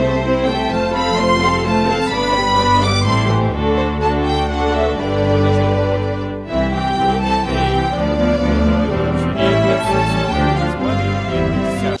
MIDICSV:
0, 0, Header, 1, 6, 480
1, 0, Start_track
1, 0, Key_signature, 0, "major"
1, 0, Tempo, 471328
1, 724, Time_signature, 3, 2, 24, 8
1, 3600, Tempo, 493016
1, 6960, Tempo, 479616
1, 11943, End_track
2, 0, Start_track
2, 0, Title_t, "Violin section"
2, 0, Program_c, 0, 48
2, 0, Note_on_c, 0, 72, 60
2, 454, Note_off_c, 0, 72, 0
2, 464, Note_on_c, 0, 79, 56
2, 715, Note_off_c, 0, 79, 0
2, 718, Note_on_c, 0, 81, 51
2, 961, Note_off_c, 0, 81, 0
2, 966, Note_on_c, 0, 83, 59
2, 1194, Note_on_c, 0, 84, 69
2, 1200, Note_off_c, 0, 83, 0
2, 1680, Note_off_c, 0, 84, 0
2, 1691, Note_on_c, 0, 81, 62
2, 2155, Note_on_c, 0, 83, 68
2, 2156, Note_off_c, 0, 81, 0
2, 2878, Note_off_c, 0, 83, 0
2, 2884, Note_on_c, 0, 86, 67
2, 3121, Note_off_c, 0, 86, 0
2, 3122, Note_on_c, 0, 84, 51
2, 3355, Note_off_c, 0, 84, 0
2, 3839, Note_on_c, 0, 72, 51
2, 3917, Note_off_c, 0, 72, 0
2, 4078, Note_on_c, 0, 81, 58
2, 4156, Note_off_c, 0, 81, 0
2, 4305, Note_on_c, 0, 79, 56
2, 4536, Note_off_c, 0, 79, 0
2, 4540, Note_on_c, 0, 78, 48
2, 4774, Note_off_c, 0, 78, 0
2, 4786, Note_on_c, 0, 76, 52
2, 5012, Note_on_c, 0, 74, 50
2, 5024, Note_off_c, 0, 76, 0
2, 6209, Note_off_c, 0, 74, 0
2, 6477, Note_on_c, 0, 76, 45
2, 6703, Note_off_c, 0, 76, 0
2, 6725, Note_on_c, 0, 79, 51
2, 7195, Note_on_c, 0, 81, 59
2, 7197, Note_off_c, 0, 79, 0
2, 7437, Note_off_c, 0, 81, 0
2, 7443, Note_on_c, 0, 79, 54
2, 7915, Note_off_c, 0, 79, 0
2, 7920, Note_on_c, 0, 74, 59
2, 9116, Note_off_c, 0, 74, 0
2, 9346, Note_on_c, 0, 76, 63
2, 9788, Note_off_c, 0, 76, 0
2, 9819, Note_on_c, 0, 81, 68
2, 10285, Note_on_c, 0, 79, 56
2, 10296, Note_off_c, 0, 81, 0
2, 10532, Note_off_c, 0, 79, 0
2, 10541, Note_on_c, 0, 77, 52
2, 10621, Note_off_c, 0, 77, 0
2, 10776, Note_on_c, 0, 77, 52
2, 11260, Note_off_c, 0, 77, 0
2, 11278, Note_on_c, 0, 76, 45
2, 11761, Note_off_c, 0, 76, 0
2, 11763, Note_on_c, 0, 77, 47
2, 11882, Note_off_c, 0, 77, 0
2, 11897, Note_on_c, 0, 79, 46
2, 11943, Note_off_c, 0, 79, 0
2, 11943, End_track
3, 0, Start_track
3, 0, Title_t, "Violin section"
3, 0, Program_c, 1, 48
3, 4, Note_on_c, 1, 76, 35
3, 9, Note_on_c, 1, 69, 32
3, 243, Note_off_c, 1, 76, 0
3, 246, Note_off_c, 1, 69, 0
3, 251, Note_on_c, 1, 72, 39
3, 254, Note_off_c, 1, 72, 0
3, 254, Note_on_c, 1, 72, 38
3, 473, Note_off_c, 1, 72, 0
3, 495, Note_on_c, 1, 76, 38
3, 496, Note_on_c, 1, 69, 38
3, 720, Note_on_c, 1, 72, 43
3, 725, Note_off_c, 1, 72, 0
3, 725, Note_on_c, 1, 72, 42
3, 730, Note_off_c, 1, 69, 0
3, 730, Note_off_c, 1, 76, 0
3, 948, Note_off_c, 1, 72, 0
3, 953, Note_on_c, 1, 69, 38
3, 955, Note_on_c, 1, 77, 38
3, 1198, Note_off_c, 1, 69, 0
3, 1199, Note_off_c, 1, 77, 0
3, 1202, Note_on_c, 1, 72, 38
3, 1204, Note_off_c, 1, 72, 0
3, 1204, Note_on_c, 1, 72, 35
3, 1440, Note_on_c, 1, 69, 36
3, 1442, Note_on_c, 1, 77, 36
3, 1445, Note_off_c, 1, 72, 0
3, 1679, Note_on_c, 1, 72, 41
3, 1681, Note_off_c, 1, 72, 0
3, 1681, Note_on_c, 1, 72, 39
3, 1683, Note_off_c, 1, 69, 0
3, 1684, Note_off_c, 1, 77, 0
3, 1905, Note_off_c, 1, 72, 0
3, 1932, Note_on_c, 1, 77, 39
3, 1933, Note_on_c, 1, 69, 41
3, 2164, Note_on_c, 1, 74, 45
3, 2165, Note_on_c, 1, 71, 44
3, 2167, Note_off_c, 1, 69, 0
3, 2167, Note_off_c, 1, 77, 0
3, 2385, Note_off_c, 1, 74, 0
3, 2386, Note_off_c, 1, 71, 0
3, 2402, Note_on_c, 1, 67, 40
3, 2402, Note_on_c, 1, 71, 41
3, 2632, Note_off_c, 1, 71, 0
3, 2635, Note_on_c, 1, 74, 39
3, 2642, Note_off_c, 1, 67, 0
3, 2644, Note_on_c, 1, 71, 39
3, 2871, Note_off_c, 1, 71, 0
3, 2879, Note_off_c, 1, 74, 0
3, 2883, Note_on_c, 1, 71, 39
3, 2887, Note_on_c, 1, 67, 37
3, 3117, Note_on_c, 1, 64, 40
3, 3119, Note_on_c, 1, 69, 39
3, 3121, Note_off_c, 1, 71, 0
3, 3123, Note_off_c, 1, 67, 0
3, 3340, Note_off_c, 1, 64, 0
3, 3341, Note_off_c, 1, 69, 0
3, 3355, Note_on_c, 1, 67, 40
3, 3365, Note_on_c, 1, 72, 40
3, 3599, Note_off_c, 1, 67, 0
3, 3603, Note_off_c, 1, 72, 0
3, 3609, Note_on_c, 1, 69, 48
3, 3610, Note_on_c, 1, 66, 46
3, 4041, Note_off_c, 1, 66, 0
3, 4041, Note_off_c, 1, 69, 0
3, 4070, Note_on_c, 1, 66, 40
3, 4070, Note_on_c, 1, 69, 38
3, 4532, Note_off_c, 1, 66, 0
3, 4532, Note_off_c, 1, 69, 0
3, 4545, Note_on_c, 1, 66, 39
3, 4547, Note_on_c, 1, 69, 39
3, 5013, Note_off_c, 1, 66, 0
3, 5014, Note_off_c, 1, 69, 0
3, 5018, Note_on_c, 1, 67, 39
3, 5019, Note_on_c, 1, 71, 39
3, 6279, Note_off_c, 1, 67, 0
3, 6280, Note_off_c, 1, 71, 0
3, 6472, Note_on_c, 1, 64, 42
3, 6700, Note_off_c, 1, 64, 0
3, 6722, Note_on_c, 1, 67, 47
3, 7205, Note_off_c, 1, 67, 0
3, 7207, Note_on_c, 1, 69, 44
3, 7443, Note_off_c, 1, 69, 0
3, 7449, Note_on_c, 1, 67, 46
3, 7918, Note_off_c, 1, 67, 0
3, 7923, Note_on_c, 1, 62, 49
3, 9093, Note_off_c, 1, 62, 0
3, 9352, Note_on_c, 1, 64, 60
3, 9791, Note_off_c, 1, 64, 0
3, 9821, Note_on_c, 1, 69, 58
3, 10287, Note_off_c, 1, 69, 0
3, 10298, Note_on_c, 1, 67, 48
3, 10534, Note_off_c, 1, 67, 0
3, 10535, Note_on_c, 1, 65, 44
3, 10762, Note_off_c, 1, 65, 0
3, 10774, Note_on_c, 1, 65, 44
3, 11259, Note_off_c, 1, 65, 0
3, 11270, Note_on_c, 1, 64, 35
3, 11747, Note_off_c, 1, 64, 0
3, 11752, Note_on_c, 1, 65, 40
3, 11877, Note_off_c, 1, 65, 0
3, 11892, Note_on_c, 1, 67, 36
3, 11943, Note_off_c, 1, 67, 0
3, 11943, End_track
4, 0, Start_track
4, 0, Title_t, "Viola section"
4, 0, Program_c, 2, 48
4, 8, Note_on_c, 2, 57, 37
4, 9, Note_on_c, 2, 60, 33
4, 226, Note_off_c, 2, 60, 0
4, 238, Note_on_c, 2, 60, 36
4, 241, Note_on_c, 2, 64, 38
4, 245, Note_off_c, 2, 57, 0
4, 464, Note_off_c, 2, 60, 0
4, 466, Note_off_c, 2, 64, 0
4, 486, Note_on_c, 2, 60, 35
4, 489, Note_on_c, 2, 57, 36
4, 719, Note_off_c, 2, 57, 0
4, 726, Note_off_c, 2, 60, 0
4, 730, Note_on_c, 2, 65, 41
4, 731, Note_on_c, 2, 57, 38
4, 950, Note_off_c, 2, 65, 0
4, 951, Note_off_c, 2, 57, 0
4, 966, Note_on_c, 2, 69, 42
4, 967, Note_on_c, 2, 60, 40
4, 1205, Note_off_c, 2, 60, 0
4, 1205, Note_off_c, 2, 69, 0
4, 1205, Note_on_c, 2, 57, 38
4, 1208, Note_on_c, 2, 65, 38
4, 1445, Note_off_c, 2, 57, 0
4, 1447, Note_off_c, 2, 65, 0
4, 1454, Note_on_c, 2, 60, 37
4, 1454, Note_on_c, 2, 69, 38
4, 1690, Note_off_c, 2, 60, 0
4, 1690, Note_off_c, 2, 69, 0
4, 1690, Note_on_c, 2, 57, 42
4, 1691, Note_on_c, 2, 65, 40
4, 1910, Note_off_c, 2, 57, 0
4, 1911, Note_off_c, 2, 65, 0
4, 1928, Note_on_c, 2, 69, 37
4, 1930, Note_on_c, 2, 60, 38
4, 2165, Note_off_c, 2, 69, 0
4, 2166, Note_off_c, 2, 60, 0
4, 2173, Note_on_c, 2, 59, 42
4, 2173, Note_on_c, 2, 62, 42
4, 2390, Note_off_c, 2, 59, 0
4, 2390, Note_off_c, 2, 62, 0
4, 2409, Note_on_c, 2, 59, 40
4, 2410, Note_on_c, 2, 55, 43
4, 2633, Note_off_c, 2, 59, 0
4, 2642, Note_on_c, 2, 62, 40
4, 2645, Note_on_c, 2, 59, 41
4, 2646, Note_off_c, 2, 55, 0
4, 2873, Note_off_c, 2, 59, 0
4, 2882, Note_off_c, 2, 62, 0
4, 2883, Note_on_c, 2, 55, 40
4, 2885, Note_on_c, 2, 59, 39
4, 3106, Note_off_c, 2, 55, 0
4, 3119, Note_on_c, 2, 55, 41
4, 3120, Note_on_c, 2, 60, 44
4, 3122, Note_off_c, 2, 59, 0
4, 3341, Note_off_c, 2, 55, 0
4, 3342, Note_off_c, 2, 60, 0
4, 3355, Note_on_c, 2, 52, 39
4, 3360, Note_on_c, 2, 57, 36
4, 3598, Note_off_c, 2, 52, 0
4, 3599, Note_on_c, 2, 50, 43
4, 3601, Note_off_c, 2, 57, 0
4, 3604, Note_on_c, 2, 62, 41
4, 4036, Note_off_c, 2, 50, 0
4, 4038, Note_off_c, 2, 62, 0
4, 4061, Note_on_c, 2, 62, 41
4, 4063, Note_on_c, 2, 50, 43
4, 4527, Note_off_c, 2, 62, 0
4, 4528, Note_off_c, 2, 50, 0
4, 4546, Note_on_c, 2, 50, 43
4, 4546, Note_on_c, 2, 62, 44
4, 5013, Note_off_c, 2, 50, 0
4, 5014, Note_off_c, 2, 62, 0
4, 5025, Note_on_c, 2, 62, 40
4, 5027, Note_on_c, 2, 50, 42
4, 6257, Note_off_c, 2, 62, 0
4, 6259, Note_off_c, 2, 50, 0
4, 6475, Note_on_c, 2, 60, 33
4, 6478, Note_on_c, 2, 52, 34
4, 6705, Note_off_c, 2, 52, 0
4, 6706, Note_off_c, 2, 60, 0
4, 6717, Note_on_c, 2, 52, 35
4, 6717, Note_on_c, 2, 60, 35
4, 6939, Note_off_c, 2, 52, 0
4, 6939, Note_off_c, 2, 60, 0
4, 6951, Note_on_c, 2, 52, 32
4, 6951, Note_on_c, 2, 60, 32
4, 7180, Note_off_c, 2, 60, 0
4, 7183, Note_off_c, 2, 52, 0
4, 7192, Note_on_c, 2, 60, 35
4, 7195, Note_on_c, 2, 52, 31
4, 7427, Note_off_c, 2, 60, 0
4, 7429, Note_off_c, 2, 52, 0
4, 7439, Note_on_c, 2, 60, 38
4, 7441, Note_on_c, 2, 52, 36
4, 7663, Note_off_c, 2, 60, 0
4, 7668, Note_off_c, 2, 52, 0
4, 7675, Note_on_c, 2, 60, 38
4, 7680, Note_on_c, 2, 52, 38
4, 7905, Note_on_c, 2, 53, 41
4, 7905, Note_on_c, 2, 59, 44
4, 7916, Note_off_c, 2, 60, 0
4, 7918, Note_off_c, 2, 52, 0
4, 8141, Note_off_c, 2, 53, 0
4, 8141, Note_off_c, 2, 59, 0
4, 8153, Note_on_c, 2, 53, 43
4, 8153, Note_on_c, 2, 59, 44
4, 8375, Note_off_c, 2, 59, 0
4, 8376, Note_off_c, 2, 53, 0
4, 8387, Note_on_c, 2, 59, 45
4, 8388, Note_on_c, 2, 53, 44
4, 8616, Note_off_c, 2, 59, 0
4, 8619, Note_off_c, 2, 53, 0
4, 8628, Note_on_c, 2, 59, 41
4, 8631, Note_on_c, 2, 53, 43
4, 8869, Note_off_c, 2, 59, 0
4, 8871, Note_off_c, 2, 53, 0
4, 8873, Note_on_c, 2, 55, 46
4, 8877, Note_on_c, 2, 60, 45
4, 9097, Note_off_c, 2, 55, 0
4, 9099, Note_off_c, 2, 60, 0
4, 9109, Note_on_c, 2, 55, 43
4, 9111, Note_on_c, 2, 60, 42
4, 9339, Note_off_c, 2, 55, 0
4, 9347, Note_off_c, 2, 60, 0
4, 9351, Note_on_c, 2, 55, 48
4, 9352, Note_on_c, 2, 61, 47
4, 9580, Note_off_c, 2, 61, 0
4, 9585, Note_off_c, 2, 55, 0
4, 9592, Note_on_c, 2, 61, 46
4, 9595, Note_on_c, 2, 55, 46
4, 9822, Note_off_c, 2, 61, 0
4, 9823, Note_off_c, 2, 55, 0
4, 9832, Note_on_c, 2, 61, 40
4, 9834, Note_on_c, 2, 55, 42
4, 10047, Note_off_c, 2, 55, 0
4, 10050, Note_off_c, 2, 61, 0
4, 10059, Note_on_c, 2, 55, 38
4, 10062, Note_on_c, 2, 61, 37
4, 10293, Note_off_c, 2, 55, 0
4, 10295, Note_off_c, 2, 61, 0
4, 10296, Note_on_c, 2, 62, 41
4, 10302, Note_on_c, 2, 53, 37
4, 10532, Note_off_c, 2, 53, 0
4, 10533, Note_off_c, 2, 62, 0
4, 10543, Note_on_c, 2, 62, 32
4, 10544, Note_on_c, 2, 53, 33
4, 10779, Note_on_c, 2, 60, 35
4, 10780, Note_off_c, 2, 53, 0
4, 10780, Note_off_c, 2, 62, 0
4, 10780, Note_on_c, 2, 55, 34
4, 11018, Note_off_c, 2, 55, 0
4, 11018, Note_off_c, 2, 60, 0
4, 11030, Note_on_c, 2, 55, 32
4, 11030, Note_on_c, 2, 60, 34
4, 11262, Note_off_c, 2, 55, 0
4, 11264, Note_off_c, 2, 60, 0
4, 11274, Note_on_c, 2, 55, 34
4, 11276, Note_on_c, 2, 60, 31
4, 11508, Note_off_c, 2, 55, 0
4, 11508, Note_off_c, 2, 60, 0
4, 11520, Note_on_c, 2, 55, 30
4, 11520, Note_on_c, 2, 60, 27
4, 11755, Note_off_c, 2, 60, 0
4, 11756, Note_off_c, 2, 55, 0
4, 11767, Note_on_c, 2, 55, 35
4, 11768, Note_on_c, 2, 59, 32
4, 11943, Note_off_c, 2, 55, 0
4, 11943, Note_off_c, 2, 59, 0
4, 11943, End_track
5, 0, Start_track
5, 0, Title_t, "Cello section"
5, 0, Program_c, 3, 48
5, 0, Note_on_c, 3, 48, 41
5, 695, Note_off_c, 3, 48, 0
5, 718, Note_on_c, 3, 41, 47
5, 2160, Note_off_c, 3, 41, 0
5, 2160, Note_on_c, 3, 43, 50
5, 3100, Note_off_c, 3, 43, 0
5, 3118, Note_on_c, 3, 45, 44
5, 3599, Note_off_c, 3, 45, 0
5, 3607, Note_on_c, 3, 38, 50
5, 4985, Note_off_c, 3, 38, 0
5, 5022, Note_on_c, 3, 43, 43
5, 6281, Note_off_c, 3, 43, 0
5, 6485, Note_on_c, 3, 36, 40
5, 6907, Note_off_c, 3, 36, 0
5, 6965, Note_on_c, 3, 36, 41
5, 7392, Note_off_c, 3, 36, 0
5, 7446, Note_on_c, 3, 36, 41
5, 7870, Note_off_c, 3, 36, 0
5, 7930, Note_on_c, 3, 38, 47
5, 8350, Note_off_c, 3, 38, 0
5, 8400, Note_on_c, 3, 38, 51
5, 8822, Note_off_c, 3, 38, 0
5, 8874, Note_on_c, 3, 40, 54
5, 9297, Note_off_c, 3, 40, 0
5, 9350, Note_on_c, 3, 45, 57
5, 9768, Note_off_c, 3, 45, 0
5, 9829, Note_on_c, 3, 45, 48
5, 10245, Note_off_c, 3, 45, 0
5, 10294, Note_on_c, 3, 38, 45
5, 10722, Note_off_c, 3, 38, 0
5, 10785, Note_on_c, 3, 43, 42
5, 11217, Note_off_c, 3, 43, 0
5, 11269, Note_on_c, 3, 40, 40
5, 11497, Note_off_c, 3, 40, 0
5, 11520, Note_on_c, 3, 43, 38
5, 11943, Note_off_c, 3, 43, 0
5, 11943, End_track
6, 0, Start_track
6, 0, Title_t, "Double bass section"
6, 0, Program_c, 4, 48
6, 0, Note_on_c, 4, 36, 39
6, 693, Note_off_c, 4, 36, 0
6, 725, Note_on_c, 4, 29, 42
6, 2163, Note_off_c, 4, 29, 0
6, 2170, Note_on_c, 4, 31, 45
6, 3105, Note_off_c, 4, 31, 0
6, 3119, Note_on_c, 4, 33, 44
6, 3600, Note_off_c, 4, 33, 0
6, 3604, Note_on_c, 4, 38, 43
6, 4983, Note_off_c, 4, 38, 0
6, 5024, Note_on_c, 4, 31, 40
6, 6282, Note_off_c, 4, 31, 0
6, 6481, Note_on_c, 4, 36, 37
6, 6904, Note_off_c, 4, 36, 0
6, 6959, Note_on_c, 4, 36, 40
6, 7389, Note_off_c, 4, 36, 0
6, 7447, Note_on_c, 4, 36, 37
6, 7870, Note_off_c, 4, 36, 0
6, 7925, Note_on_c, 4, 38, 42
6, 8347, Note_off_c, 4, 38, 0
6, 8400, Note_on_c, 4, 38, 57
6, 8823, Note_off_c, 4, 38, 0
6, 8882, Note_on_c, 4, 28, 45
6, 9301, Note_off_c, 4, 28, 0
6, 9346, Note_on_c, 4, 33, 50
6, 9766, Note_off_c, 4, 33, 0
6, 9824, Note_on_c, 4, 33, 53
6, 10242, Note_off_c, 4, 33, 0
6, 10301, Note_on_c, 4, 38, 42
6, 10726, Note_off_c, 4, 38, 0
6, 10783, Note_on_c, 4, 31, 36
6, 11216, Note_off_c, 4, 31, 0
6, 11285, Note_on_c, 4, 31, 42
6, 11708, Note_off_c, 4, 31, 0
6, 11760, Note_on_c, 4, 31, 35
6, 11943, Note_off_c, 4, 31, 0
6, 11943, End_track
0, 0, End_of_file